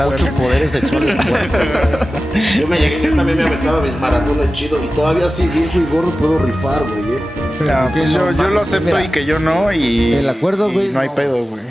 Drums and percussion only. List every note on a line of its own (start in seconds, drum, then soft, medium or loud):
0.19 bombo low medium
0.19 bombo rim medium
0.19 high conga medium
0.19 low conga medium
0.19 short guiro medium
0.36 bombo rim medium
0.36 short guiro medium
0.52 bombo low medium
0.52 bombo rim medium
0.52 low conga medium
0.52 long guiro medium
0.85 bombo rim medium
0.85 high conga medium
0.85 short guiro medium
1.01 bombo rim medium
1.01 short guiro medium
1.17 bombo rim medium
1.17 low conga medium
1.17 long guiro medium
1.49 bombo low medium
1.49 bombo rim medium
1.49 high conga medium
1.49 short guiro medium
1.66 bombo rim medium
1.66 short guiro medium
1.82 bombo low medium
1.82 bombo rim medium
1.82 long guiro medium
2.15 bombo rim medium
2.15 high conga medium
2.15 short guiro medium
2.31 bombo rim medium
2.31 short guiro medium
2.47 bombo rim medium
2.47 low conga medium
2.47 long guiro medium
2.80 bombo low medium
2.80 bombo rim medium
2.80 high conga medium
2.80 short guiro medium
2.96 bombo rim medium
2.96 short guiro medium
3.12 bombo low medium
3.12 bombo rim medium
3.12 long guiro medium
3.45 bombo rim medium
3.45 high conga medium
3.45 short guiro medium
3.61 bombo rim medium
3.61 short guiro medium
3.78 bombo rim medium
3.78 low conga medium
3.78 long guiro medium
4.10 bombo low medium
4.10 bombo rim medium
4.10 high conga medium
4.10 short guiro medium
4.26 bombo rim medium
4.26 short guiro medium
4.42 bombo low medium
4.42 bombo rim medium
4.42 low conga medium
4.42 long guiro medium
4.75 bombo rim medium
4.75 high conga medium
4.75 short guiro medium
4.91 bombo rim medium
4.91 short guiro medium
5.08 bombo rim medium
5.08 low conga medium
5.08 long guiro medium
5.40 bombo low medium
5.40 bombo rim medium
5.40 high conga medium
5.40 short guiro medium
5.56 bombo rim medium
5.56 short guiro medium
5.73 low conga medium
5.73 long guiro medium
6.05 high conga medium
6.05 short guiro medium
6.22 short guiro medium
6.38 low conga medium
6.38 long guiro medium
6.70 high conga medium
6.70 low conga medium
6.70 short guiro medium
6.87 short guiro medium
7.03 long guiro medium
7.36 high conga medium
7.36 short guiro medium
7.52 short guiro medium
7.68 low conga medium
7.68 long guiro medium
7.85 high conga medium
8.01 high conga medium
8.01 short guiro medium
8.18 short guiro medium
8.34 long guiro medium
8.66 high conga medium
8.66 short guiro medium
8.83 short guiro medium
8.99 low conga medium
8.99 long guiro medium
9.31 high conga medium
9.31 short guiro medium
9.49 short guiro medium
9.65 long guiro medium
9.97 high conga medium
9.97 short guiro medium
10.14 short guiro medium